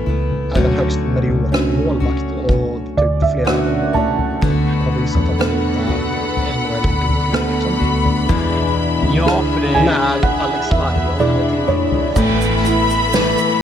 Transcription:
0.00 0.52 A3 soft
0.00 0.52 E4 soft
0.00 0.52 A4 soft
0.00 0.53 B4 soft
0.06 0.52 C#2 medium
0.06 0.55 A3 soft
0.06 0.56 B3 soft
0.06 0.55 E4 soft
0.31 floor tom medium
0.54 1.24 D2 medium
0.54 1.56 D3 medium
0.54 4.38 F#3 soft
0.54 1.51 A3 medium
0.54 1.51 C#4 medium
0.54 1.53 F#4 medium
0.54 kick medium
0.54 floor tom medium
1.28 2.93 C#2 medium
1.28 floor tom medium
1.52 2.00 A3 medium
1.52 2.46 C#4 soft
1.52 2.00 C#4 medium
1.52 2.46 D4 soft
1.52 2.46 F#4 soft
1.52 1.99 F#4 medium
1.52 cross-stick medium
2.00 3.45 A3 soft
2.00 3.46 C#4 soft
2.00 3.47 F#4 medium
2.00 floor tom medium
2.49 kick medium
2.49 floor tom medium
2.97 3.90 D2 medium
2.97 3.20 D5 medium
3.21 3.44 E5 medium
3.21 floor tom medium
3.45 3.94 D3 medium
3.45 3.94 A3 medium
3.45 4.40 C#4 soft
3.45 3.94 C#4 medium
3.45 4.40 D4 soft
3.45 4.40 F#4 soft
3.45 3.92 F#4 medium
3.45 3.91 F#5 medium
3.45 cross-stick medium
3.93 4.41 A3 soft
3.93 4.43 C#4 soft
3.93 4.42 F#4 medium
3.93 4.39 A5 medium
3.93 floor tom medium
4.18 floor tom medium
4.41 5.11 D2 medium
4.41 5.38 D3 medium
4.41 8.25 D3 medium
4.41 5.39 A3 medium
4.41 5.40 B3 medium
4.41 12.13 D4 medium
4.41 5.40 F#4 medium
4.41 8.26 A4 medium
4.41 8.26 F#5 medium
4.41 12.13 B5 medium
4.41 kick medium
4.41 floor tom medium
5.15 6.80 E2 medium
5.15 floor tom medium
5.38 5.87 D3 medium
5.38 5.88 A3 medium
5.38 6.33 B3 soft
5.38 5.88 B3 medium
5.38 6.33 D4 soft
5.38 5.86 F#4 medium
5.38 6.33 A4 medium
5.38 cross-stick loud
5.87 7.31 A3 soft
5.87 7.33 B3 medium
5.87 7.32 F#4 medium
5.87 floor tom medium
6.36 floor tom medium
6.84 7.77 D2 medium
6.84 kick medium
7.08 floor tom medium
7.31 7.80 D3 medium
7.31 7.81 A3 medium
7.31 8.27 B3 soft
7.31 7.80 B3 medium
7.31 8.27 D4 soft
7.31 7.78 F#4 medium
7.31 8.27 A4 soft
7.31 cross-stick loud
7.79 8.26 D2 medium
7.79 8.30 A3 soft
7.79 8.30 B3 soft
7.79 8.29 F#4 medium
7.79 floor tom medium
8.05 floor tom medium
8.29 9.26 E2 medium
8.29 8.98 E2 medium
8.29 9.26 B2 medium
8.29 12.12 E3 medium
8.29 9.25 E3 medium
8.29 9.25 G#3 medium
8.29 9.26 D4 medium
8.29 9.29 E4 medium
8.29 12.13 G#4 medium
8.29 12.13 E5 medium
8.29 kick medium
8.29 floor tom medium
9.02 10.67 D2 medium
9.02 floor tom medium
9.25 9.74 E3 medium
9.25 9.75 G#3 medium
9.25 10.20 D4 soft
9.25 9.74 D4 medium
9.25 10.20 E4 soft
9.25 9.72 E4 medium
9.25 10.20 G#4 medium
9.25 cross-stick loud
9.74 11.18 E3 soft
9.74 11.19 G#3 soft
9.74 11.20 D4 medium
9.74 11.21 E4 medium
9.74 10.20 G#5 medium
9.74 floor tom medium
10.23 10.68 F#5 medium
10.23 kick medium
10.23 floor tom medium
10.71 11.64 E2 medium
10.71 11.16 E5 medium
10.71 kick medium
10.95 floor tom medium
11.19 11.68 E3 medium
11.19 11.68 G#3 medium
11.19 12.13 D4 soft
11.19 11.68 D4 medium
11.19 12.13 E4 soft
11.19 11.66 E4 medium
11.19 12.14 G#4 medium
11.19 11.65 D5 medium
11.19 high tom soft
11.67 12.15 E3 soft
11.67 12.17 G#3 soft
11.67 12.17 D4 medium
11.67 12.16 E4 medium
11.67 12.13 C#5 medium
11.67 mid tom medium
11.92 floor tom medium
12.16 13.33 A1 medium
12.16 12.65 A2 medium
12.16 12.65 E3 medium
12.16 13.61 A3 medium
12.16 12.65 A3 medium
12.16 12.65 B3 medium
12.16 12.63 E4 medium
12.16 13.61 A4 medium
12.16 13.61 B4 medium
12.16 13.61 E5 medium
12.16 13.61 B5 loud
12.16 13.61 B5 medium
12.16 kick loud
12.16 floor tom loud
12.16 crash medium
12.16 shaker medium
12.41 shaker soft
12.64 13.13 A3 soft
12.64 13.13 B3 soft
12.64 13.13 E4 medium
12.64 13.61 E4 medium
12.64 shaker soft
12.90 shaker soft
13.12 13.61 A2 medium
13.12 13.61 E3 medium
13.12 13.61 A3 medium
13.12 13.61 B3 medium
13.12 13.61 E4 medium
13.12 13.61 B4 soft
13.12 snare loud
13.12 shaker medium
13.38 shaker soft

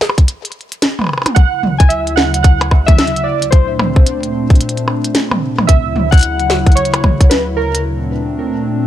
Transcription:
0.01 snare loud
0.10 percussion blips medium
0.18 kick loud
0.18 closed hi-hat medium
0.28 closed hi-hat medium
0.45 closed hi-hat soft
0.52 closed hi-hat soft
0.61 closed hi-hat soft
0.72 closed hi-hat medium
0.82 snare loud
0.82 closed hi-hat medium
0.99 mid tom medium
0.99 percussion blips soft
1.01 percussion blips soft
1.04 percussion blips soft
1.07 percussion blips soft
1.09 percussion blips soft
1.13 percussion blips soft
1.18 percussion blips soft
1.22 percussion blips soft
1.26 closed hi-hat medium
1.26 mid tom medium
1.26 percussion blips soft
1.35 3.50 D2 medium
1.35 3.50 C#3 medium
1.35 3.50 F#3 medium
1.35 3.50 E4 medium
1.35 1.76 F#5 loud
1.35 kick loud
1.35 closed hi-hat medium
1.63 mid tom medium
1.78 1.89 G#5 loud
1.78 kick loud
1.78 closed hi-hat soft
1.89 2.15 E5 loud
1.89 closed hi-hat medium
2.07 closed hi-hat soft
2.16 2.42 F#5 loud
2.16 snare loud
2.34 closed hi-hat soft
2.43 2.89 F#5 loud
2.43 kick loud
2.43 closed hi-hat medium
2.61 closed hi-hat soft
2.61 percussion blips soft
2.71 kick medium
2.71 percussion blips soft
2.86 3.26 E5 loud
2.86 kick loud
2.86 closed hi-hat soft
2.86 mid tom medium
2.98 snare loud
2.98 closed hi-hat soft
3.07 closed hi-hat soft
3.16 closed hi-hat soft
3.24 3.50 D5 medium
3.42 closed hi-hat medium
3.51 5.67 A#2 medium
3.51 5.67 A3 medium
3.51 5.67 C4 medium
3.51 5.67 D4 medium
3.51 5.10 C5 medium
3.51 kick loud
3.51 closed hi-hat medium
3.79 mid tom medium
3.79 percussion blips soft
3.96 kick loud
4.07 closed hi-hat medium
4.23 closed hi-hat soft
4.50 kick loud
4.50 closed hi-hat soft
4.55 closed hi-hat soft
4.61 closed hi-hat medium
4.69 closed hi-hat soft
4.77 closed hi-hat soft
4.88 percussion blips soft
5.04 closed hi-hat soft
5.15 snare loud
5.15 closed hi-hat medium
5.31 mid tom medium
5.31 percussion blips soft
5.58 mid tom loud
5.58 percussion blips soft
5.67 7.83 D2 medium
5.67 7.83 C#3 medium
5.67 7.83 F#3 medium
5.67 7.83 E4 medium
5.67 6.09 E5 loud
5.67 kick loud
5.67 closed hi-hat medium
5.96 mid tom medium
6.11 6.78 F#5 loud
6.11 kick loud
6.11 closed hi-hat soft
6.14 closed hi-hat soft
6.18 closed hi-hat soft
6.19 closed hi-hat soft
6.21 closed hi-hat soft
6.23 closed hi-hat medium
6.40 closed hi-hat soft
6.50 snare loud
6.66 kick loud
6.66 closed hi-hat soft
6.72 7.26 C#5 loud
6.72 closed hi-hat soft
6.77 closed hi-hat medium
6.85 closed hi-hat soft
6.94 closed hi-hat soft
6.94 percussion blips medium
7.04 kick medium
7.04 mid tom loud
7.04 percussion blips soft
7.21 kick loud
7.21 closed hi-hat soft
7.30 7.42 B4 medium
7.30 snare loud
7.30 closed hi-hat medium
7.57 7.82 A#4 medium
7.75 closed hi-hat medium
7.85 8.87 A#2 medium
7.85 8.87 A3 medium
7.85 8.87 C4 medium
7.85 8.87 D4 medium

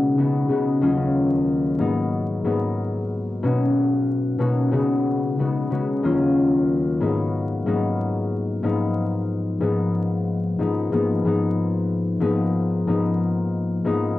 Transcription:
0.00 0.16 C#3 loud
0.00 0.17 G#3 medium
0.00 0.12 B3 medium
0.00 0.12 D#4 medium
0.00 0.13 F#4 loud
0.17 0.47 C#3 medium
0.17 0.48 G#3 medium
0.17 0.48 B3 medium
0.17 0.48 D#4 medium
0.17 0.49 F#4 medium
0.48 0.87 C#3 medium
0.48 0.87 G#3 medium
0.48 0.80 B3 medium
0.48 0.80 D#4 medium
0.48 0.80 F#4 medium
0.81 1.84 D#2 medium
0.81 1.78 F#3 medium
0.81 1.79 A#3 medium
0.81 3.44 C#4 medium
0.81 1.85 F4 loud
1.78 2.43 G#2 medium
1.78 2.44 F#3 medium
1.78 2.41 A#3 medium
1.78 2.41 B3 medium
1.78 2.41 D#4 loud
2.44 3.47 G#2 medium
2.44 3.47 F#3 medium
2.44 3.43 A#3 medium
2.44 3.49 B3 medium
2.44 3.44 D#4 loud
3.43 4.37 B2 medium
3.43 4.39 A#3 medium
3.43 4.39 C#4 medium
3.43 4.40 D#4 medium
3.43 4.40 F#4 loud
4.39 4.78 B2 medium
4.39 4.72 A#3 medium
4.39 4.73 C#4 medium
4.39 4.72 D#4 medium
4.39 4.72 F#4 loud
4.71 5.38 C#3 loud
4.71 5.38 G#3 medium
4.71 5.34 B3 medium
4.71 5.34 D#4 medium
4.71 5.34 F#4 loud
5.39 5.69 C#3 medium
5.39 5.70 G#3 medium
5.39 5.70 B3 medium
5.39 5.70 D#4 medium
5.39 5.70 F#4 medium
5.70 6.08 C#3 medium
5.70 6.08 G#3 medium
5.70 6.02 B3 medium
5.70 6.02 D#4 medium
5.70 6.02 F#4 medium
6.03 7.06 D#2 medium
6.03 7.00 F#3 medium
6.03 7.01 A#3 medium
6.03 8.94 C#4 medium
6.03 7.07 F4 loud
7.00 7.65 G#2 medium
7.00 7.65 F#3 medium
7.00 7.62 A#3 medium
7.00 7.63 B3 medium
7.00 7.63 D#4 medium
7.66 8.62 G#2 medium
7.66 8.69 F#3 medium
7.66 8.63 A#3 medium
7.66 8.64 B3 medium
7.66 8.64 D#4 loud
8.63 9.59 G#2 medium
8.63 9.60 F3 medium
8.63 9.61 A#3 medium
8.63 9.62 B3 medium
8.63 9.62 D#4 loud
9.61 10.57 G#2 loud
9.61 10.58 F3 medium
9.61 10.59 A#3 medium
9.61 10.60 B3 medium
9.61 10.60 D#4 loud
10.59 10.91 G#2 medium
10.59 10.91 F3 medium
10.59 10.90 A#3 medium
10.59 10.91 B3 medium
10.59 10.91 D#4 medium
10.92 11.24 G#2 medium
10.92 11.24 F3 medium
10.92 11.23 A#3 medium
10.92 11.23 B3 medium
10.92 11.24 D#4 medium
11.25 12.19 G#2 medium
11.25 12.19 F3 medium
11.25 12.21 A#3 medium
11.25 12.21 B3 medium
11.25 12.22 D#4 loud
12.20 12.86 G#2 loud
12.20 12.86 F3 medium
12.20 12.83 A#3 medium
12.20 12.84 B3 medium
12.20 12.84 D#4 loud
12.87 13.83 G#2 loud
12.87 13.84 F3 medium
12.87 13.85 A#3 medium
12.87 13.86 B3 medium
12.87 13.86 D#4 loud
13.85 14.19 G#2 medium
13.85 14.19 F3 medium
13.85 14.19 A#3 medium
13.85 14.19 B3 medium
13.85 14.19 D#4 loud

